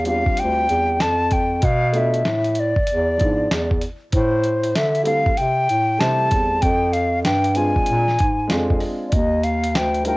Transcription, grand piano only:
0, 0, Header, 1, 2, 480
1, 0, Start_track
1, 0, Tempo, 625000
1, 1250, Time_signature, 4, 2, 24, 8
1, 7806, End_track
2, 0, Start_track
2, 0, Title_t, "Grand piano"
2, 0, Program_c, 0, 0
2, 31, Note_on_c, 0, 55, 59
2, 37, Note_on_c, 0, 60, 58
2, 45, Note_on_c, 0, 62, 57
2, 51, Note_on_c, 0, 65, 59
2, 59, Note_on_c, 0, 67, 70
2, 726, Note_off_c, 0, 55, 0
2, 729, Note_off_c, 0, 60, 0
2, 733, Note_off_c, 0, 62, 0
2, 736, Note_off_c, 0, 65, 0
2, 740, Note_off_c, 0, 67, 0
2, 1477, Note_on_c, 0, 57, 74
2, 1485, Note_on_c, 0, 59, 70
2, 1491, Note_on_c, 0, 62, 64
2, 1495, Note_on_c, 0, 65, 66
2, 1505, Note_on_c, 0, 69, 81
2, 1673, Note_off_c, 0, 57, 0
2, 1677, Note_off_c, 0, 59, 0
2, 1679, Note_off_c, 0, 62, 0
2, 1681, Note_off_c, 0, 65, 0
2, 1686, Note_off_c, 0, 69, 0
2, 2437, Note_on_c, 0, 53, 63
2, 2444, Note_on_c, 0, 59, 63
2, 2450, Note_on_c, 0, 62, 65
2, 2457, Note_on_c, 0, 64, 62
2, 2463, Note_on_c, 0, 68, 73
2, 2633, Note_off_c, 0, 53, 0
2, 2636, Note_off_c, 0, 59, 0
2, 2639, Note_off_c, 0, 62, 0
2, 2643, Note_off_c, 0, 64, 0
2, 2645, Note_off_c, 0, 68, 0
2, 3868, Note_on_c, 0, 55, 72
2, 3878, Note_on_c, 0, 57, 68
2, 3881, Note_on_c, 0, 60, 66
2, 3889, Note_on_c, 0, 64, 68
2, 3896, Note_on_c, 0, 69, 83
2, 4068, Note_off_c, 0, 55, 0
2, 4073, Note_off_c, 0, 57, 0
2, 4074, Note_off_c, 0, 60, 0
2, 4078, Note_off_c, 0, 64, 0
2, 4082, Note_off_c, 0, 69, 0
2, 4597, Note_on_c, 0, 55, 74
2, 4602, Note_on_c, 0, 57, 62
2, 4611, Note_on_c, 0, 60, 63
2, 4618, Note_on_c, 0, 64, 68
2, 4624, Note_on_c, 0, 72, 81
2, 5083, Note_off_c, 0, 55, 0
2, 5086, Note_off_c, 0, 57, 0
2, 5090, Note_off_c, 0, 60, 0
2, 5094, Note_off_c, 0, 64, 0
2, 5097, Note_off_c, 0, 72, 0
2, 5794, Note_on_c, 0, 56, 69
2, 5798, Note_on_c, 0, 60, 66
2, 5806, Note_on_c, 0, 62, 66
2, 5812, Note_on_c, 0, 65, 72
2, 5819, Note_on_c, 0, 68, 76
2, 6166, Note_off_c, 0, 56, 0
2, 6168, Note_off_c, 0, 60, 0
2, 6172, Note_off_c, 0, 62, 0
2, 6175, Note_off_c, 0, 65, 0
2, 6178, Note_off_c, 0, 68, 0
2, 6508, Note_on_c, 0, 56, 82
2, 6516, Note_on_c, 0, 60, 76
2, 6521, Note_on_c, 0, 62, 75
2, 6529, Note_on_c, 0, 65, 76
2, 6538, Note_on_c, 0, 68, 89
2, 6999, Note_off_c, 0, 56, 0
2, 7003, Note_off_c, 0, 60, 0
2, 7005, Note_off_c, 0, 62, 0
2, 7009, Note_off_c, 0, 65, 0
2, 7014, Note_off_c, 0, 68, 0
2, 7708, Note_on_c, 0, 55, 71
2, 7714, Note_on_c, 0, 62, 63
2, 7722, Note_on_c, 0, 63, 59
2, 7727, Note_on_c, 0, 65, 65
2, 7736, Note_on_c, 0, 70, 78
2, 7806, Note_off_c, 0, 55, 0
2, 7806, Note_off_c, 0, 62, 0
2, 7806, Note_off_c, 0, 63, 0
2, 7806, Note_off_c, 0, 65, 0
2, 7806, Note_off_c, 0, 70, 0
2, 7806, End_track
0, 0, End_of_file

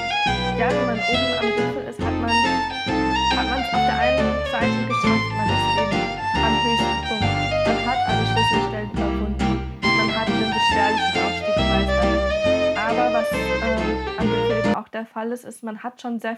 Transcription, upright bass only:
0, 0, Header, 1, 2, 480
1, 0, Start_track
1, 0, Tempo, 435414
1, 289, Time_signature, 4, 2, 24, 8
1, 16248, End_track
2, 0, Start_track
2, 0, Title_t, "Upright bass"
2, 0, Program_c, 0, 32
2, 285, Note_on_c, 0, 35, 81
2, 1051, Note_off_c, 0, 35, 0
2, 1235, Note_on_c, 0, 29, 81
2, 2004, Note_off_c, 0, 29, 0
2, 2194, Note_on_c, 0, 29, 80
2, 2962, Note_off_c, 0, 29, 0
2, 3156, Note_on_c, 0, 36, 77
2, 3922, Note_off_c, 0, 36, 0
2, 4106, Note_on_c, 0, 38, 77
2, 4875, Note_off_c, 0, 38, 0
2, 5071, Note_on_c, 0, 34, 77
2, 5479, Note_off_c, 0, 34, 0
2, 5549, Note_on_c, 0, 33, 76
2, 5957, Note_off_c, 0, 33, 0
2, 6018, Note_on_c, 0, 31, 82
2, 6791, Note_off_c, 0, 31, 0
2, 6984, Note_on_c, 0, 38, 78
2, 7756, Note_off_c, 0, 38, 0
2, 7942, Note_on_c, 0, 31, 81
2, 8715, Note_off_c, 0, 31, 0
2, 8906, Note_on_c, 0, 33, 81
2, 9318, Note_off_c, 0, 33, 0
2, 9386, Note_on_c, 0, 34, 74
2, 9798, Note_off_c, 0, 34, 0
2, 9856, Note_on_c, 0, 36, 84
2, 10633, Note_off_c, 0, 36, 0
2, 10833, Note_on_c, 0, 31, 79
2, 11605, Note_off_c, 0, 31, 0
2, 11787, Note_on_c, 0, 41, 79
2, 12562, Note_off_c, 0, 41, 0
2, 12748, Note_on_c, 0, 36, 90
2, 13524, Note_off_c, 0, 36, 0
2, 13714, Note_on_c, 0, 29, 78
2, 14489, Note_off_c, 0, 29, 0
2, 14677, Note_on_c, 0, 36, 72
2, 15452, Note_off_c, 0, 36, 0
2, 15644, Note_on_c, 0, 34, 77
2, 16248, Note_off_c, 0, 34, 0
2, 16248, End_track
0, 0, End_of_file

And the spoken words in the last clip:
ja, wenn man oben am Gipfel ist, hat man hat man es auf der einen Seite geschafft. Man ist eben am höchsten Punkt. Man hat alle Schlüsselstellen überwunden. Man hat den beschwerlichen Aufstieg gemeistert. Aber was ähm, am Gipfel eben auch der Fall ist, ist, man hat schon sehr